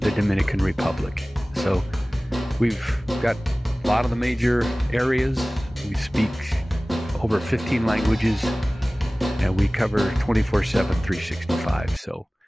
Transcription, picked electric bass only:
0.02 C#2
0.20 B1
0.39 C#2
0.59 C#2
0.78 C#2
0.97 C#2
1.15 C#2
1.36 C#2
1.53 C#2
1.74 A1
1.93 B1
2.12 B1
2.30 B1
2.51 B1
2.69 B1
2.89 B1
3.07 B1
3.27 A1
3.46 B1
3.65 B1
3.85 B1
4.04 B1
4.23 B1
4.43 B1
4.60 B1
4.80 C#2
5.18 C#2
5.36 C#2
5.56 C#2
5.74 C#2
5.95 C#2
6.13 C#2
6.32 D2
6.52 E2
6.71 E2
6.91 E2
7.09 E2
7.28 E2
7.49 E2
7.67 E2
7.87 A1
8.05 B1
8.24 B1
8.44 B1
8.63 B1
8.82 B1
9.00 B1
9.20 B1
9.39 A1
9.59 B1
9.78 B1
9.96 B1
10.16 B1
10.35 B1
10.54 B1
10.74 B1
10.92 E2
11.30 E2
11.49 E2
11.69 E2
11.88 E2

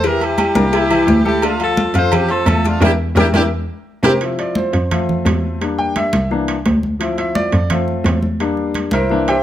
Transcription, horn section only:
0.05 G4 A#4
0.23 E4 G4
1.26 E4 G4
1.43 D4 F4
1.61 F4 A4
1.96 A4 C5
2.14 C4 G4
2.30 F4 A4
2.66 D4 F4
2.83 D4 E4 G4
3.18 D4 E4 G4
3.34 D4 E4 G4
4.04 C4 E4 G4

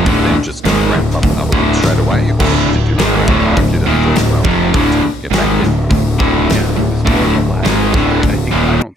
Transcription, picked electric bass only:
0.07 D1
0.36 muted picked electric bass stroke
0.65 G#1
0.94 D1
1.23 D1
1.52 D1
1.82 D1
2.11 D1
2.40 D1
2.68 D1
2.98 G#1
3.28 D1
3.57 D1
3.86 D#1
4.15 D1
4.45 F1
4.75 D1
5.03 muted picked electric bass stroke
5.31 G#1
5.61 D1
5.91 D1
6.20 D1
6.50 D1
6.78 D1
7.07 D1
7.37 D1
7.65 G#1
7.94 D1
8.23 D1
8.53 D#1

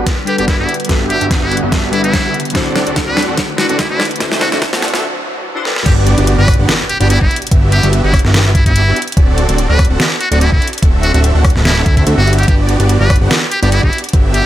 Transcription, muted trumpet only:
0.27 G4
0.39 G4
0.48 E4
0.59 E4
1.10 G4
1.42 E4
1.93 E4
2.04 E4
3.07 B4
3.58 F#4
3.69 F#4
3.79 E4
3.90 E4
4.41 F#4
4.52 F#4
5.86 G4
6.39 B4
6.89 G4
7.01 G4
7.10 E4
7.21 E4
7.72 G4
8.04 E4
8.55 E4
8.66 E4
9.70 B4
10.21 F#4
10.32 F#4
10.41 E4
10.52 E4
11.03 F#4
11.14 F#4
11.65 E4
11.86 E4
11.97 E4
12.18 F#4
12.39 G4
12.48 G4
13.00 B4
13.51 G4
13.63 G4
13.72 E4
13.83 E4
14.34 G4

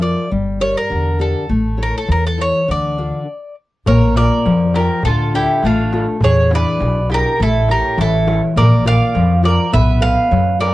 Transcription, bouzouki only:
0.02 D5
0.61 C#5
0.77 A#4
1.21 A4
1.83 A#4
1.98 A4
2.12 A#4
2.27 A4
2.41 C#5
2.71 D5
3.87 C#5
4.17 D5
4.76 A#4
5.05 A4
5.35 G4
5.66 F4
6.24 C#5
6.55 D5
7.14 A#4
7.43 A4
7.71 A#4
8.01 A4
8.57 D5
8.87 F5
9.45 D5
9.73 E5
10.02 F5
10.60 D5

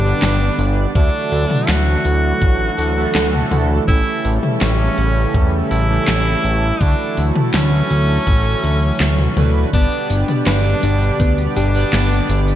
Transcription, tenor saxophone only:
Already playing: D4
0.95 D4
1.68 F#4
3.88 E4
4.61 C#4
5.71 E4
6.81 D4
7.54 C#4
9.74 D4
10.47 D4
11.56 D4

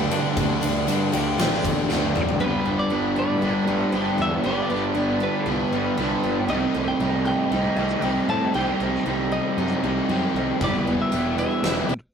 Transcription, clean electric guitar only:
Already playing: G5
2.41 B4
2.79 D5
3.19 D5
3.92 C5
4.22 E5
4.46 D5
5.23 B4
6.50 D#5
6.88 G5
7.27 G5
8.30 A5
8.55 G5
9.32 D#5
10.64 D5
11.02 E5
11.39 E5

